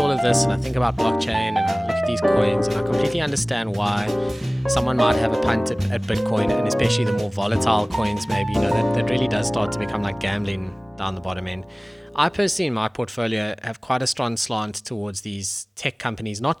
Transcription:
Already playing: G1 G5
0.17 F5, snare
0.28 C2 A#3 D4 D#4 G4, brush sweep
0.63 snare, hi-hat pedal
0.97 F#2 A#3 D4 D#4 G4, snare, hi-hat pedal
1.21 snare
1.31 F2 A5, brush sweep
1.56 G5
1.67 F5, snare, hi-hat pedal
1.89 E5, snare
2.03 D#5
2.22 G#3 C4 D4 G4 D5
2.34 A#1 C5, brush sweep
2.57 G#3 C4 D4 G4
2.69 snare, hi-hat pedal
2.92 G#3 C4 D4 G4, snare
3.04 snare, hi-hat pedal
3.14 C2
3.25 A1, snare
3.37 A#1, brush sweep
3.74 hi-hat pedal, high tom
3.85 snare
3.97 snare
4.06 G#3 C4 D4 G4, snare, hi-hat pedal
4.29 kick, crash
4.41 C2, brush sweep, snare
4.65 C#5
4.75 D2, snare, hi-hat pedal
4.98 A#3 D4 D#4 G4 D#5, snare
5.09 D#2, snare, hi-hat pedal
5.14 C#5
5.33 C5, snare
5.44 F2 A3 C4 D#4 G4 C5, brush sweep, snare
5.78 G2, snare, hi-hat pedal
6.02 snare
6.12 A2 B4, snare, hi-hat pedal
6.17 C5
6.36 G#3 B3 D#4 F4, snare
6.47 C#3 D#5, brush sweep, snare
6.72 C#5
6.82 A#2 B4, snare, hi-hat pedal
7.05 B4, snare
7.17 G#2, snare, hi-hat pedal
7.41 snare
7.54 F2 A3 C4 D#4 G4, brush sweep, snare
7.78 snare
7.90 D2, snare, hi-hat pedal
7.94 A#5
8.04 snare
8.16 snare
8.28 C2 A5, snare, hi-hat pedal
8.54 A#2 G#3 C4 D4 F4, kick, crash
8.66 A#1 G#3, kick, crash
8.71 C4 A#5
8.82 D4
9.10 F4
9.18 G#4
9.26 C5
9.35 F5
9.45 G#5
9.56 C6
9.68 F6
9.80 G#6

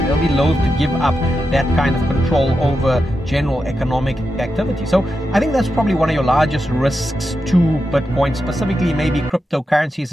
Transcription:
Already playing: E1 E3 B3 D4 G4 A4 B4 G5
0.12 E2 E3 E4 G4, taiko
0.29 E2
0.43 E2 G3 C4 E4 G4
0.58 E1 E2 E3 B3 E4 G4, taiko
0.76 E2
0.90 E1 E2 E3 B3 E4 G4
1.06 E2, taiko low
1.21 E1 E2 E3 E4 G4 B4
1.37 E2 E4 G4, taiko low
1.53 E1 E2 E4 G4 A4, taiko low
1.68 E2 E3 E4 G4, taiko
1.84 E1 E2 E3 B3 E4 G4, taiko low
2.00 E2 G3 E4 G4
2.15 E1 E2 E3 E4 G4 B4, taiko
2.31 E2 E4 G4
2.46 E1 E2 E4 G4 A4, taiko mid
2.62 E2 E3 E4 G4, taiko mid
2.78 E2 G4, taiko mid
2.93 E2 G3 E4 G4, taiko low
3.07 A1 A2 E3 A3 C4 E4 A4 C5 E5, taiko, sub drop
3.25 A2 C4
3.40 A3 E4
3.56 A2 C4
3.71 A2 A3
3.87 A2 C4
4.03 A2, taiko
4.18 A2 A3
4.35 A3
4.50 A2 A4
4.65 A2 A3
4.81 A2 C4
4.97 A2 C4
5.13 A2 A3
5.28 A3 E4
5.43 A2 C4
5.60 A2 A3
5.75 A2 C4
5.91 A3 E4
6.06 A2 C4
6.22 A2 A3
6.37 A2 C4
6.53 A2
6.68 A2 A3
6.84 A3
7.00 A2 A4
7.15 A2 A3
7.30 A2 C4
7.46 A2 C4
7.62 A2 A3
7.77 A3 E4
7.93 A2 C4
8.09 B1 B2 F3 B3 D4 F4 B4 D5 F5, taiko
8.25 B2 D4
8.40 B3 F4
8.56 B2 D4
8.72 B2 B3
8.87 B2 D4
9.04 B2, taiko
9.18 B2 B3

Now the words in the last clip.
They'll be loath to give up that kind of control over general economic activity. So I think that's probably one of your largest risks to Bitcoin, specifically maybe cryptocurrencies